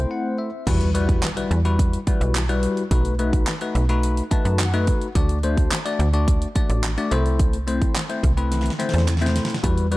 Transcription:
Already playing: A3 C4 E4 C5
0.11 F#5
0.38 E5
0.67 E2 G3 E4 F#4 B4, kick, closed hi-hat, crash, impact
0.81 closed hi-hat
0.94 G3 E4 F#4 B4, closed hi-hat
1.09 kick, closed hi-hat
1.23 snare, clap, closed hi-hat
1.36 G3 E4 F#4 B4, closed hi-hat
1.51 E2, closed hi-hat
1.65 G3 E4 F#4 B4, closed hi-hat
1.79 kick, closed hi-hat
1.93 closed hi-hat
2.07 G3 E4 F#4 B4, kick, closed hi-hat
2.21 B1, closed hi-hat
2.35 snare, clap, closed hi-hat
2.49 G3 E4 F#4 B4, closed hi-hat
2.63 closed hi-hat
2.77 closed hi-hat
2.91 B1 A3 D#4 F#4 B4, kick, closed hi-hat
3.05 closed hi-hat
3.19 A3 D#4 F#4 B4, closed hi-hat
3.33 kick, closed hi-hat
3.47 snare, clap, closed hi-hat
3.61 A3 D#4 F#4 B4, closed hi-hat
3.75 B1, closed hi-hat
3.89 A3 D#4 F#4 B4, closed hi-hat
4.03 closed hi-hat
4.17 closed hi-hat
4.31 A3 D#4 F#4 B4 A5, kick, closed hi-hat
4.45 F#2, closed hi-hat
4.59 F#5, snare, clap, closed hi-hat
4.73 A3 D#4 F#4 B4, closed hi-hat
4.87 kick, closed hi-hat
5.02 closed hi-hat
5.15 D2 A3 D4 F#4 D5, kick, closed hi-hat
5.29 closed hi-hat
5.43 A3 D4 F#4 C5, closed hi-hat
5.57 kick, closed hi-hat
5.71 snare, clap, closed hi-hat
5.85 A3 D4 F#4 D5, closed hi-hat
5.99 D2, closed hi-hat
6.13 A3 D4 F#4 D5, closed hi-hat
6.28 kick, closed hi-hat
6.42 closed hi-hat
6.55 A3 D4 F#4 D5, kick, closed hi-hat
6.70 A1, closed hi-hat
6.84 snare, clap, closed hi-hat
6.97 A3 D4 F#4 D5, closed hi-hat
7.11 C2 A3 C4 E4 C5, closed hi-hat
7.26 closed hi-hat
7.39 kick, closed hi-hat
7.53 closed hi-hat
7.67 A3 C4 E4 C5, closed hi-hat
7.82 kick, closed hi-hat
7.95 snare, clap, closed hi-hat
8.09 A3 C4 E4 C5, closed hi-hat
8.23 C2, kick, closed hi-hat
8.37 A3 C4 E4 B4, closed hi-hat
8.52 snare, closed hi-hat
8.61 snare
8.66 closed hi-hat
8.70 snare
8.79 A3 C4 E4 C5, snare, closed hi-hat
8.89 snare
8.94 E2, closed hi-hat
8.98 snare
9.08 snare, clap, closed hi-hat
9.17 snare
9.21 A3 C4 E4 C5, closed hi-hat
9.26 snare
9.36 snare, closed hi-hat
9.45 snare
9.50 closed hi-hat
9.54 snare
9.63 E2 G3 E4 F#4 B4, kick, closed hi-hat
9.78 closed hi-hat
9.91 G3 E4 F#4 B4, closed hi-hat

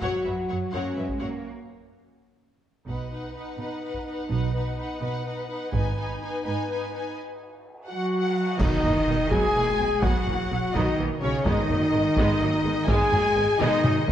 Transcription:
0.01 F#2 F#3 F#4 C#5 F#5, taiko
0.25 F#2 F#3 B4 E5
0.49 F#2 F#3 C#5 F#5
0.73 F#2 F#3 A#3 C#4 C#5 F#5
0.96 F#2 F#3 G#3 B4 E5
1.09 taiko
1.19 F#2 F#3 A#3 C#5 F#5
2.87 B1 B2 B3 D#4 B4 F#5, taiko
3.11 D#4 B4 F#5
3.35 D#4 B4 F#5
3.59 B2 D#4 B4 F#5
3.83 D#4 B4 F#5
3.94 taiko
4.07 D#4 B4 F#5
4.30 B1 B2 D#4 B4 F#5
4.53 D#4 B4 F#5
4.78 D#4 B4 F#5
5.02 B2 D#4 B4 F#5
5.26 D#4 B4 F#5
5.49 D#4 B4 F#5
5.73 G#1 G#2 B3 D#4 B4 G#5, taiko
5.97 D#4 B4 G#5
6.21 D#4 B4 G#5
6.44 G#2 D#4 B4 G#5
6.68 D#4 B4 G#5
6.92 D#4 B4 G#5
7.87 F#3 F#4 F#5
8.58 B1 D#3 F#3 B3 D#4 D#5, concert bass drum, taiko, crash
8.83 B1 E3 A#3, taiko low-mid
9.08 B1 F#3 B3
9.29 B1 F#3 G#3 B3 G#4 G#5, taiko
9.55 B1 E3 A#3
9.78 B1 F#3 B3
10.02 B1 F#3 B3 F#4 F#5, taiko
10.27 B1 E3 A#3, taiko low-mid
10.51 B1 F#3 B3
10.74 B1 D#3 F#3 B3 D#4 D#5, taiko
10.98 B1 E3 A#3
11.21 B1 C#3 F#3 B3 C#4 C#5
11.45 G#1 D#3 G#3 B3 D#4 D#5, taiko
11.69 G#1 F#3 A#3, taiko low-mid
11.93 G#1 G#3 B3
12.17 G#1 G#3 B3, taiko
12.40 G#1 F#3 A#3
12.64 G#1 G#3 B3
12.87 G#1 G#3 B3 G#4 G#5, taiko
13.12 G#1 F#3 A#3, taiko low-mid
13.36 G#1 G#3 B3
13.58 G#1 D#3 G#3 B3 D#4 D#5, taiko mid
13.84 G#1 F#3 A#3, taiko mid
14.07 G#1 G#3 B3, taiko low

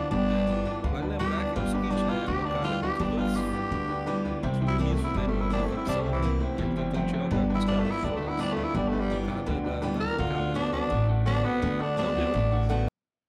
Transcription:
Already playing: G2 E3 B3 D4 F4
0.11 G1 G2 D3 G3 D4 B4 D5 G5
0.30 G2 D3 B4 D5 G5
0.47 G2 E3 G3 B3 F4 B4 D5 G5
0.65 G2 E3 B3 F4 B4 D5 G5
0.83 D2 G2 D3 B4 D5 F5
1.02 G2 D3 B4 D5 A5
1.19 G2 E3 G3 B3 F4 G4 B4 D5 G5
1.37 G2 E3 B3 D4 F4 B4 D5 G5
1.56 G1 G2 D3 G3 F4 B4 D5 G5
1.73 G2 D3 G4 B4 D5 G5
1.90 G2 E3 G3 B3 D4 F4 B4 D5 G5
2.08 G2 E3 B3 F4 B4 D5 G5
2.26 D2 G2 D3 G4 B4 D5 G5
2.45 G2 D3 D4 B4 D5 G5
2.63 G2 E3 G3 B3 F4 B4 D5 G5
2.80 G2 E3 B3 F4 G4 B4 D5 F5
2.99 G1 G2 D3 G3 D4 B4 D5 G5
3.18 G2 D3 F4 B4 D5 G5
3.35 G2 E3 G3 B3 F4 G4 B4 D5 F5
3.53 G2 E3 B3 F4 B4 D5 G5
3.71 D2 G2 D3 B4 D5 G5
3.89 G2 D3 B4 D5 G5
4.06 G2 E3 G3 B3 F4 B4 D5 G5
4.25 G2 E3 B3 F4 B4 D5 G5
4.43 C2 C3 G3 C5 E5 G5
4.60 C3 G3 C5 E5 G5
4.68 E4
4.78 C3 E3 A3 A#3 C4 D4 E4 C5 E5 G5
4.91 A3
4.96 C3 A3 C4 E4 C5 E5 A5
5.04 E4
5.14 G1 G2 C3 G3 D4 C5 E5 G5
5.28 A3
5.32 C3 G3 C5 E5 G5
5.41 E4
5.50 C3 E3 A3 A#3 C4 D4 E4 C5 E5 G5
5.65 C3 A3 E4
5.70 C4 C5 E5 G5
5.77 E4
5.85 C2 C3 G3 D4 C5 E5 G5
6.00 C3 A3
6.05 G3 C5 E5 G5
6.12 E3
6.22 C3 E3 A3 A#3 C4 E4 C5
6.40 C3 A3 C4 E4 C5 E5 G5
6.58 G1 C3 E3 G3 C5 E5 G5
6.77 C3 G3 C5 E5 G5
6.94 C3 F3 A3 C5 E5 G5 A#5
7.13 C3 A3 C5 E5 G5
7.31 G1 G2 D3 G3 B4 D5 G5
7.50 G2 D3 B4 D5 G5
7.55 E4
7.66 G2 E3 G3 B3 D4 F4 B4 D5 G5
7.80 A3
7.85 G2 E3 B3 F4 B4 D5 E5
7.91 E4
8.03 D2 G2 D3 D4 B4 D5 G5
8.16 A3
8.21 G2 D3 B4 D5 G5
8.29 E4
8.38 G2 E3 G3 B3 D4 F4 B4 D5 G5
8.53 A3 F4 B4 D5 F5
8.57 G2 E3 B3
8.64 E4
8.75 G1 G2 D3 G3 D4 B4 D5 G5
8.88 A3
8.92 G2 D3 B4 D5 G5
9.00 G3
9.10 G2 E3 G3 B3 F4 B4 D5 G5
9.28 G2 E3 B3 F4 B4 D5 G5
9.46 D2 G2 D3 B4 D5 G5
9.64 G2 D3 B4 D5 G5
9.82 G2 E3 G3 B3 F4 B4 D5 G5
10.00 G2 E3 B3 F4 A#4 B4 D5 G5
10.18 D2 D3 A3 F4 A4 D5 F#5
10.35 D3 A3 A4 D5 F#5
10.54 D3 A3 B3 C4 D4 F#4 A4 D5 F#5
10.72 D3 B3 C4 D4 F#4 A4 D5 F#5
10.89 A1 A2 D3 A3 A4 D5 F#5
11.08 D3 A3 A4 D5 F#5
11.25 D3 A3 B3 C4 D4 F#4 A4 D5 F#5
11.44 D3 B3 C4 F#4 A4 D5 F#5
11.62 D2 D3 A3 A4 D5 F#5
11.79 D3 A3 D4 A4 D5 F#5
11.97 D3 A3 B3 C4 D4 F#4 D5 E5
12.15 D3 B3 C4 F#4 A4 D5 F#5
12.33 A1 A2 D3 A3 A4 D5 F#5
12.51 D3 A3 A4 D5 F#5
12.69 D3 A3 B3 C4 F#4 A4 D5 F#5

